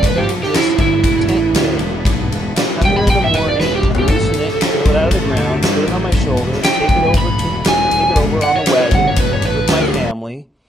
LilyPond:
<<
  \new Staff \with { instrumentName = "Electric slide guitar" } { \time 4/4 \key e \mixolydian \tempo 4 = 118 b'16 g'16 r16 g'16 e'8 e'2 r8 | r4. g''16 b''16 g''16 e''16 b'16 d''16 b'16 g'16 r16 g'16 | a'2. r4 | r4 g''4 b''4 gis''4 |
r8 fis''16 cis''16 b'16 cis''16 fis''16 cis''16 b'16 cis''16 b'4 r8 | }
  \new Staff \with { instrumentName = "Tonewheel organ" } { \time 4/4 \key e \mixolydian <d' e' gis' b'>1~ | <d' e' gis' b'>1 | <cis' e' g' a'>1 | <d' e' gis' b'>1~ |
<d' e' gis' b'>1 | }
  \new Staff \with { instrumentName = "Fingered electric bass" } { \clef bass \time 4/4 \key e \mixolydian e,,8 r4 g,,8 e,,8 a,,8 d,8 e,,8 | b,,8 e,,8 r8 e,,8 ais,,8 e,,8 e,,8 e,,8 | a,,8 r4 c,8 a,,8 d,8 g,8 a,,8 | b,,8 e,,8 r8 e,,8 ais,,8 e,,8 e,,8 e,,8 |
e,,8 r4 g,,8 e,,8 a,,8 d,8 e,,8 | }
  \new DrumStaff \with { instrumentName = "Drums" } \drummode { \time 4/4 <bd cymr>8 cymr16 sn16 <cymr sn>8 <bd cymr>8 <bd cymr>8 cymr8 <cymr sn>8 cymr8 | <bd cymr>8 cymr8 <cymr sn>8 <bd cymr>8 <bd cymr>8 cymr8 sn8 bd16 tomfh16 | <bd cymr>8 cymr16 sn16 <cymr sn>8 <bd cymr>8 <bd cymr>8 cymr8 <cymr sn>8 cymr8 | <bd cymr>8 cymr16 sn16 <cymr sn>8 <bd cymr>8 <bd cymr>8 cymr8 <cymr sn>8 cymr8 |
<bd cymr>8 cymr8 <cymr sn>8 <bd cymr>8 <bd cymr>8 cymr8 <cymr sn>8 cymr8 | }
>>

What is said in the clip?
carrying this tent peg. I come here in the morning and loosen it and pull it out of the ground, put it on my shoulder, and take it over to the, take it over on the wagon with my family.